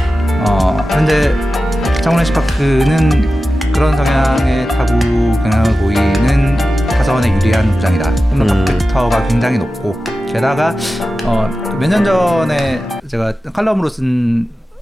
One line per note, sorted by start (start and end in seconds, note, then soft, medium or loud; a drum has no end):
0.00 0.36 D2 medium
0.00 1.83 F3 medium
0.00 0.86 G3 medium
0.00 0.89 A#3 loud
0.00 4.34 A#3 medium
0.00 0.25 F4 medium
0.00 0.87 F4 medium
0.00 1.83 G4 medium
0.00 0.88 A4 medium
0.28 0.57 A4 medium
0.28 shaker medium
0.46 0.84 G1 medium
0.46 closed hi-hat soft
0.46 shaker soft
0.59 kick loud
0.59 closed hi-hat medium
0.59 shaker soft
0.79 low woodblock medium
0.89 1.03 G1 medium
0.89 1.50 G3 loud
0.89 1.51 A#3 loud
0.89 1.51 F4 medium
0.89 1.51 A4 medium
0.89 1.20 F5 medium
0.89 closed hi-hat soft
0.89 shaker medium
1.10 1.79 F1 medium
1.10 finger snap medium
1.10 closed hi-hat soft
1.10 shaker soft
1.23 1.53 F4 loud
1.23 kick loud
1.23 closed hi-hat medium
1.23 shaker soft
1.42 shaker soft
1.53 1.82 G3 medium
1.53 1.82 F4 medium
1.53 1.83 A4 medium
1.53 1.83 A#4 medium
1.53 closed hi-hat soft
1.53 low woodblock medium
1.53 shaker medium
1.72 closed hi-hat soft
1.72 shaker soft
1.83 1.98 C2 loud
1.83 4.02 C3 medium
1.83 4.03 A#3 medium
1.83 4.36 C4 medium
1.83 4.03 D#4 medium
1.83 4.36 D#4 medium
1.83 2.15 G4 loud
1.83 kick loud
1.83 closed hi-hat medium
1.83 shaker soft
1.87 4.04 D5 loud
2.17 2.89 G1 medium
2.17 2.46 C5 medium
2.17 shaker medium
2.35 closed hi-hat soft
2.35 low woodblock medium
2.35 shaker soft
2.49 finger snap medium
2.49 kick medium
2.49 closed hi-hat medium
2.49 shaker soft
2.80 3.10 G5 medium
2.80 shaker medium
2.98 3.37 C2 medium
2.98 closed hi-hat soft
2.98 shaker soft
3.11 3.42 G4 loud
3.11 kick loud
3.11 closed hi-hat medium
3.11 low woodblock medium
3.11 shaker soft
3.43 3.56 C2 medium
3.43 closed hi-hat soft
3.43 shaker medium
3.61 4.31 A#1 medium
3.61 finger snap medium
3.61 closed hi-hat soft
3.61 shaker soft
3.75 4.04 G4 loud
3.75 kick loud
3.75 closed hi-hat medium
3.75 shaker soft
3.93 low woodblock medium
3.93 shaker soft
4.05 4.34 C3 medium
4.05 4.35 A#3 medium
4.05 4.35 D#4 medium
4.05 4.36 C5 medium
4.05 4.35 F5 loud
4.05 closed hi-hat soft
4.05 shaker medium
4.25 closed hi-hat medium
4.25 shaker soft
4.35 4.51 D#2 loud
4.35 5.91 D#3 medium
4.35 6.88 D#3 medium
4.35 6.88 G3 medium
4.35 5.92 D4 medium
4.35 9.39 D4 medium
4.35 6.88 F4 medium
4.35 5.93 G4 medium
4.35 kick loud
4.35 closed hi-hat medium
4.35 shaker soft
4.40 5.94 F5 loud
4.70 5.42 A#1 medium
4.70 4.99 F5 medium
4.70 low woodblock medium
4.70 shaker medium
4.88 closed hi-hat soft
4.88 shaker soft
5.01 5.32 F4 loud
5.01 finger snap medium
5.01 kick loud
5.01 closed hi-hat medium
5.01 shaker soft
5.33 shaker medium
5.52 5.90 D#2 medium
5.52 closed hi-hat soft
5.52 low woodblock medium
5.52 shaker soft
5.65 5.94 F4 loud
5.65 kick medium
5.65 closed hi-hat medium
5.65 shaker soft
5.95 6.09 D#2 medium
5.95 6.55 D#3 loud
5.95 6.56 D4 medium
5.95 6.56 G4 medium
5.95 6.25 A#4 medium
5.95 6.57 F5 loud
5.95 closed hi-hat soft
5.95 shaker medium
6.14 6.84 A#1 medium
6.14 finger snap medium
6.14 closed hi-hat soft
6.14 shaker soft
6.28 kick loud
6.28 closed hi-hat medium
6.28 low woodblock medium
6.28 shaker soft
6.47 shaker soft
6.58 6.87 D#3 medium
6.58 6.87 D4 medium
6.58 6.88 G4 medium
6.58 6.88 F5 medium
6.58 closed hi-hat soft
6.58 shaker medium
6.78 closed hi-hat medium
6.78 shaker soft
6.88 7.03 A#1 medium
6.88 9.41 C3 medium
6.88 9.07 A#3 loud
6.88 9.41 A#3 medium
6.88 7.21 F4 medium
6.88 9.09 C5 medium
6.88 9.08 A5 medium
6.88 kick loud
6.88 closed hi-hat medium
6.88 shaker soft
6.93 9.10 D5 loud
7.09 low woodblock medium
7.09 shaker soft
7.22 7.94 F2 medium
7.22 closed hi-hat soft
7.22 shaker medium
7.41 closed hi-hat soft
7.41 shaker soft
7.53 7.83 F4 loud
7.53 finger snap medium
7.53 kick medium
7.53 closed hi-hat medium
7.53 shaker soft
7.73 shaker soft
7.86 8.15 A#4 medium
7.86 closed hi-hat soft
7.86 low woodblock medium
7.86 shaker medium
8.04 8.42 A#1 medium
8.04 closed hi-hat soft
8.04 shaker soft
8.17 kick medium
8.17 closed hi-hat medium
8.17 shaker soft
8.36 shaker soft
8.48 8.61 A#1 medium
8.48 8.78 F5 medium
8.48 closed hi-hat soft
8.48 shaker medium
8.67 9.36 F1 medium
8.67 finger snap medium
8.67 closed hi-hat soft
8.67 low woodblock medium
8.67 shaker soft
8.80 9.11 F4 loud
8.80 kick loud
8.80 closed hi-hat medium
8.80 shaker soft
8.99 shaker soft
9.10 9.40 A#3 medium
9.10 9.40 A4 medium
9.10 9.40 C5 medium
9.10 9.41 G5 loud
9.10 closed hi-hat soft
9.10 shaker medium
9.30 closed hi-hat medium
9.30 shaker soft
9.41 11.94 A#2 medium
9.41 10.97 G3 medium
9.41 11.94 G3 medium
9.41 13.00 A#3 medium
9.41 10.98 F4 medium
9.41 9.74 F4 medium
9.41 11.94 F4 medium
9.41 10.99 A4 medium
9.41 shaker soft
9.46 10.99 A#3 medium
9.75 shaker medium
9.93 shaker soft
10.06 10.36 F4 medium
10.06 11.61 G4 medium
10.06 finger snap medium
10.06 shaker soft
10.38 10.67 A4 medium
10.38 shaker medium
10.57 shaker soft
10.70 shaker soft
11.00 11.61 G3 medium
11.00 11.62 A#3 medium
11.00 11.61 F4 medium
11.00 11.61 A4 medium
11.00 11.30 F5 medium
11.00 shaker medium
11.19 finger snap medium
11.19 shaker soft
11.33 11.63 F4 medium
11.33 shaker soft
11.51 shaker soft
11.63 11.92 G3 medium
11.63 11.92 F4 medium
11.63 11.93 A4 medium
11.63 11.93 A#4 medium
11.63 shaker medium
11.83 shaker soft
11.94 13.00 C3 medium
11.94 13.00 A#3 medium
11.94 13.00 D#4 medium
11.94 12.24 G4 medium
11.94 13.00 D5 medium
11.94 shaker soft
11.98 13.00 D5 medium
12.27 12.56 C5 medium
12.27 shaker medium
12.46 shaker soft
12.59 finger snap medium
12.59 shaker soft
12.90 13.00 G5 medium
12.90 shaker medium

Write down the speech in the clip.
어, 현재 창원 NC 파크는 그런 성향의 타구 경향을 보이는 타선에 유리한 구장이다. 홈런 음. 팩터가 굉장히 높고 게다가 어, 몇 년 전에 제가 칼럼으로 쓴